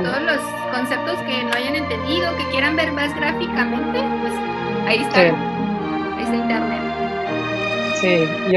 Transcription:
<<
  \new Staff \with { instrumentName = "Violin section" } { \time 6/8 \key bes \major \tempo 4. = 43 bes''4. c'''4. | \key ees \major bes''8 aes''2~ aes''8 | g''8 f''4 ees'''4. | }
  \new Staff \with { instrumentName = "Violin section" } { \time 6/8 \key bes \major << { ees''4. <c'' d''>4. | \key ees \major bes'8 aes'2~ aes'8 | g'8 f'4 ees''4. | } \\ { bes16 d'16 f'16 d'16 bes16 d'16 f'16 d'16 bes16 d'16 f'16 d'16 | r2. | r2. | } >> }
  \new Staff \with { instrumentName = "Viola section" } { \time 6/8 \key bes \major << { d''2~ d''16 r8. | \key ees \major bes'2. | g'2. | } \\ { r2. | ees16 g16 bes16 ees'16 bes16 g16 f16 aes16 bes16 d'16 bes16 aes16 | ees16 g16 bes16 ees'16 bes16 g16 ees16 g16 bes16 ees'16 bes16 g16 | } >> }
  \new Staff \with { instrumentName = "Cello section" } { \clef bass \time 6/8 \key bes \major bes,4. f,4. | \key ees \major ees,4. f,4. | ees,4. bes,4. | }
  \new Staff \with { instrumentName = "Double bass section" } { \clef bass \time 6/8 \key bes \major bes,,4. f,,4. | \key ees \major ees,4. f,,4. | ees,4. bes,,4. | }
>>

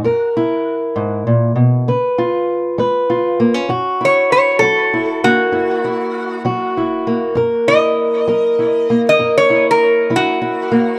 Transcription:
<<
  \new Staff \with { instrumentName = "Resonator guitar played with a steel bar" } { \time 12/8 \key fis \mixolydian \tempo 4. = 66 r1. | r8 cis''8 cis''8 a'4 fis'2 r4. | r8 dis''2~ dis''16 dis''8 cis''8 ais'8. fis'4. | }
  \new Staff \with { instrumentName = "Steel-string acoustic guitar" } { \time 12/8 \key fis \mixolydian << { ais'8 e'2~ e'8 b'8 eis'4 b'8 eis'8 ais16 cis'16 | fis'8 e'4 fis'8 e'8 ais8 e'8 e'4 fis'8 e'8 ais8 | ais'8 e'4 ais'8 e'8 ais8 ais'8 e'4 e'8 e'8 ais8 | } \\ { fis,4 r8 gis,8 ais,8 b,8 cis4 r8 gis4 r8 | fis,4 r8 fis4 r8 fis,4 r8 fis4 r8 | fis,4 r8 fis4 r8 fis,4 r8 fis4 r8 | } >> }
>>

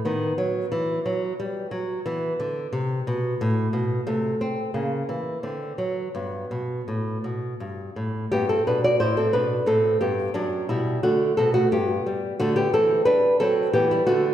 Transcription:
\new Staff \with { instrumentName = "Nylon-string guitar" } { \time 3/4 \key g \major \tempo 4 = 89 << { b2. | b2. | a4 ais4 c'4 | b2. |
<b g'>16 <c' a'>16 <d' b'>16 <fis' d''>16 <e' c''>16 <c' a'>16 <d' b'>8 <c' a'>8 <b g'>8 | <fis d'>8 <g e'>8 <a fis'>8 <c' a'>16 <a fis'>16 <b g'>4 | <a fis'>16 <b g'>16 <c' a'>8 <d' b'>8 <c' a'>8 <b g'>16 <g e'>16 <a fis'>8 | } \\ { dis8 fis8 e8 fis8 g8 fis8 | e8 d8 c8 b,8 a,8 b,8 | c8 c'8 cis8 e8 d8 fis8 | g,8 b,8 a,8 b,8 g,8 a,8 |
g,8 b,8 a,8 b,8 a,8 g,8 | fis,8 b,8 d8 b,8 g,8 g8 | d8 e8 g8 fis8 e8 d8 | } >> }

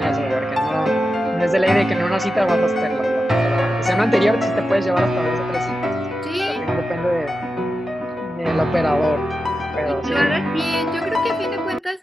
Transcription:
<<
  \new Staff \with { instrumentName = "Grand piano" } { \time 6/8 \key f \major \tempo 4. = 71 << { r4 a''8. r4 r16 | \key e \minor fis''8. r2 r16 | r4 fis''8. r4 r16 | r4 fis''8 r4 g''8 |
r4 fis''8. r4 r16 | r4. r16 b''8 r8. | r4. r16 b''8 r8. | } \\ { f''8 c''4 c''8 f''8 c''8 | r8 c''8 fis''8 c''8 fis''8 c''8 | e''8 cis''4 cis''8 e''8 cis''8 | dis''8 b'4 e''8 b'4 |
dis''8 b'4 b'8 dis''8 b'8 | r2. | r2. | } >> }
  \new Staff \with { instrumentName = "Grand piano" } { \time 6/8 \key f \major <a,, a,>4~ <a,, a,>16 c'16 a8 r16 c'8 r16 | \key e \minor <a,, a,>4~ <a,, a,>16 c'16 a8 r16 c'8 r16 | <ais,, ais,>4~ <ais,, ais,>16 cis'16 ais8 r16 cis'8 r16 | <b,, b,>4~ <b,, b,>16 b16 g,4~ g,16 b16 |
<b,, b,>4~ <b,, b,>16 b16 fis8 r16 b8 r16 | <e,, e,>16 b,16 b16 g'16 b'16 g'16 g''8 g''16 b'16 g'16 b16 | <g,, g,>16 g16 b16 e'16 b'16 e'16 e''8 e''16 b'16 e'16 b16 | }
>>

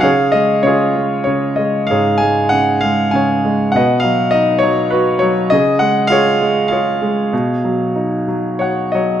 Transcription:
<<
  \new Staff \with { instrumentName = "Grand piano" } { \time 3/4 \key cis \mixolydian \tempo 4 = 98 << { eis''8 dis''8 cis''4 cis''8 dis''8 | eis''8 gis''8 fis''8 eis''8 gis''4 | fis''8 eis''8 dis''8 cis''8 b'8 cis''8 | dis''8 fis''8 eis''4 eis''4~ |
eis''2 <cis'' fis''>8 <cis'' dis''>8 | } \\ { <gis' cis''>4 <eis' gis'>4. r8 | <gis' cis''>4. r8 <cis'' eis''>4 | <b' dis''>4. r4. | gis'4 <gis' cis''>4 <gis' cis''>4~ |
<gis' cis''>2 r4 | } >> }
  \new Staff \with { instrumentName = "Grand piano" } { \clef bass \time 3/4 \key cis \mixolydian cis8 gis8 cis8 gis8 cis8 gis8 | gis,8 gis8 cis8 gis8 cis8 gis8 | b,8 fis8 dis'8 fis8 fis'8 fis8 | cis8 gis8 eis'8 gis8 eis'8 gis8 |
b,8 fis8 dis'8 fis8 fis'8 fis8 | }
>>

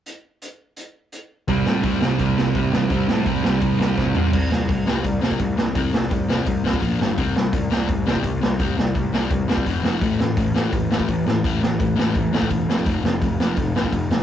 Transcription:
<<
  \new Staff \with { instrumentName = "Overdriven electric guitar" } { \clef bass \time 4/4 \key c \major \tempo 4 = 169 r1 | <c g c'>8 <c g c'>8 <c g c'>8 <c g c'>8 <c g c'>8 <c g c'>8 <c g c'>8 <c g c'>8 | <c g c'>8 <c g c'>8 <c g c'>8 <c g c'>8 <c g c'>8 <c g c'>8 <c g c'>8 <c g c'>8 | r1 |
r1 | r1 | r1 | r1 |
r1 | r1 | }
  \new Staff \with { instrumentName = "Distorted electric guitar" } { \clef bass \time 4/4 \key c \major r1 | <c g c'>8 <c g c'>8 <c g c'>8 <c g c'>8 <c g c'>8 <c g c'>8 <c g c'>8 <c g c'>8 | <c g c'>8 <c g c'>8 <c g c'>8 <c g c'>8 <c g c'>8 <c g c'>8 <c g c'>8 <c g c'>8 | <c g c'>8 <c g>8 <c g>8 <c g c'>8 <c g>8 <c g c'>8 <c g>8 <c g>8 |
<c g c'>8 <c g>8 <c g>8 <c g c'>8 <c g>8 <c g c'>8 <bes, f bes>8 <g, d g>8 | <c g c'>8 <c g>8 <c g>8 <c g c'>8 <c g>8 <c g c'>8 <c g>8 <c g>8 | <c g c'>8 <c g>8 <c g>8 <c g c'>8 <c g>8 <c g c'>8 <f, c f>8 <f, c f>8 | <a, e a>8 <a, e>8 <a, e>8 <a, e a>8 <a, e>8 <a, e a>8 <a, e>8 <a, e>8 |
<a, e a>8 <a, e>8 <a, e>8 <a, e a>8 <a, e>8 <a, e a>8 <a, e>8 <f, c f>8 | <f, c f>8 <f, c>8 <f, c>8 <f, c f>8 <f, c>8 <f, c f>8 <f, c>8 <f, c>8 | }
  \new Staff \with { instrumentName = "Picked electric bass" } { \clef bass \time 4/4 \key c \major r1 | c,8 a,8 c,8 c,8 c,4 c,8 a,,8 | c,8 a,8 c,8 c,8 c,4 c,8 a,,8 | c,8 c,8 c,8 c,8 c,8 c,8 c,8 c,8 |
c,8 c,8 c,8 c,8 c,8 c,8 bes,,8 g,,8 | c,8 c,8 c,8 c,8 c,8 c,8 c,8 c,8 | c,8 c,8 c,8 c,8 c,8 c,8 f,,8 f,,8 | a,,8 a,,8 a,,8 a,,8 a,,8 a,,8 a,,8 a,,8 |
a,,8 a,,8 a,,8 a,,8 a,,8 a,,8 e,,8 f,,8 | f,,8 f,,8 f,,8 f,,8 f,,8 f,,8 f,,8 f,,8 | }
  \new DrumStaff \with { instrumentName = "Drums" } \drummode { \time 4/4 hh4 hh4 hh4 hh4 | <hho bd>8 sn8 <hho bd>8 sn8 <hho bd>8 sn8 <hho bd>8 sn8 | <hho bd>8 sn8 <hho bd>8 sn8 <hho bd>8 sn8 <bd sn>8 tomfh8 | <cymc bd>8 sn8 <hho bd>8 sn8 <hho bd>8 sn16 bd16 <hho bd>8 sn8 |
<hho bd>8 sn8 <hho bd>8 sn8 <hho bd>8 sn16 bd16 <hho bd>8 sn8 | <hho bd>8 sn8 <hho bd>8 sn8 <hho bd>8 sn16 bd16 <hho bd>8 sn8 | <hho bd>8 sn8 <hho bd>8 sn8 <hho bd>8 sn16 bd16 <hho bd>8 sn8 | <hho bd>8 sn8 <hho bd>8 sn8 <hho bd>8 sn16 bd16 <hho bd>8 sn8 |
<hho bd>8 sn8 <hho bd>8 sn8 <hho bd>8 sn16 bd16 <hho bd>8 sn8 | <hho bd>8 sn8 <hho bd>8 sn8 <hho bd>8 sn16 bd16 <hho bd>8 sn8 | }
>>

